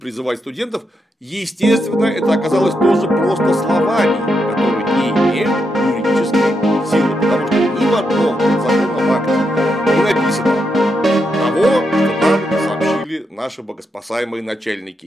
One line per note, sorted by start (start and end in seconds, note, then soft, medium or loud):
1.63 6.30 D#3 medium
1.63 1.77 G#3 loud
1.63 6.30 A#3 medium
1.63 1.77 C4 loud
1.63 6.30 G#4 medium
1.63 1.77 A#4 loud
1.92 2.06 G#3 medium
1.92 2.06 C4 medium
1.92 2.06 A#4 medium
2.22 2.36 G#3 medium
2.22 2.36 C4 medium
2.22 2.36 A#4 loud
2.51 2.65 G#3 medium
2.51 2.65 C4 medium
2.51 2.65 G4 medium
2.81 2.94 G#3 loud
2.81 2.95 C4 loud
2.81 2.95 F4 loud
3.10 3.24 G#3 medium
3.10 3.24 C4 medium
3.10 3.24 A#4 medium
3.40 3.53 G#3 medium
3.40 3.53 C4 medium
3.40 3.53 A#4 medium
3.69 3.83 G#3 medium
3.69 3.83 C4 medium
3.69 3.83 A#4 medium
3.98 4.12 G#3 loud
3.98 4.12 C4 loud
3.98 4.12 A#4 loud
4.28 4.41 G#3 medium
4.28 4.41 C4 medium
4.28 4.42 A#4 medium
4.57 4.71 G#3 medium
4.57 4.71 C4 medium
4.57 4.71 A#4 loud
4.87 5.00 G#3 medium
4.87 5.00 C4 medium
4.87 5.00 A#4 loud
5.16 5.30 G#3 loud
5.16 5.30 C4 loud
5.16 5.30 F4 loud
5.45 5.59 G#3 medium
5.45 5.59 C4 medium
5.45 5.59 A#4 medium
5.75 5.88 G#3 medium
5.75 5.89 C4 medium
5.75 5.89 A#4 medium
6.04 6.18 G#3 medium
6.04 6.18 C4 medium
6.04 6.18 A#4 medium
6.33 13.04 D#3 medium
6.33 6.47 G#3 loud
6.33 13.04 A#3 medium
6.33 6.47 C4 loud
6.33 8.67 G#4 medium
6.33 6.48 A#4 loud
6.33 11.00 C5 medium
6.63 6.77 G#3 medium
6.63 6.77 C4 medium
6.63 6.77 D#4 medium
6.92 7.06 G#3 medium
6.92 7.06 C4 medium
6.92 7.06 A#4 medium
7.22 7.35 G#3 medium
7.22 7.36 C4 medium
7.22 7.36 A#4 medium
7.51 7.65 G#3 loud
7.51 7.65 C4 loud
7.51 7.65 F4 loud
7.80 7.94 G#3 medium
7.80 7.94 C4 medium
7.80 7.95 A#4 medium
8.10 8.24 G#3 medium
8.10 8.24 C4 medium
8.10 8.24 A#4 medium
8.39 8.53 G#3 medium
8.39 8.53 C4 medium
8.39 8.53 A#4 medium
8.69 8.82 G#3 loud
8.69 8.83 C4 loud
8.69 8.83 A#4 loud
8.69 11.02 A#4 medium
8.98 9.12 G#3 medium
8.98 9.12 C4 medium
8.98 9.12 A#4 medium
9.27 9.41 G#3 medium
9.27 9.41 C4 medium
9.27 9.42 C5 medium
9.57 9.71 G#3 medium
9.57 9.71 C4 medium
9.57 9.71 A#4 medium
9.86 10.00 G#3 loud
9.86 10.00 C4 loud
9.86 10.00 A#4 loud
10.16 10.30 G#3 medium
10.16 10.30 C4 medium
10.16 10.30 A#4 medium
10.45 10.59 G#3 medium
10.45 10.59 C4 medium
10.45 10.59 A#4 medium
10.75 10.88 G#3 medium
10.75 10.88 C4 medium
10.75 10.89 A#4 loud
11.04 11.18 G3 loud
11.04 11.18 D#4 loud
11.04 13.04 G4 medium
11.04 11.18 C#5 loud
11.33 11.47 G3 medium
11.33 11.47 D#4 medium
11.33 11.47 C#5 loud
11.63 11.77 G3 medium
11.63 11.77 D#4 medium
11.63 11.77 C#5 medium
11.92 12.06 G3 medium
11.92 12.06 D#4 medium
11.92 12.06 C#5 loud
12.21 12.35 G3 loud
12.21 12.36 D#4 loud
12.21 12.36 A#4 loud
12.51 12.65 G3 medium
12.51 12.65 D#4 medium
12.51 12.65 C#5 medium
12.80 12.94 G3 medium
12.80 12.94 D#4 medium
12.80 12.95 C#5 medium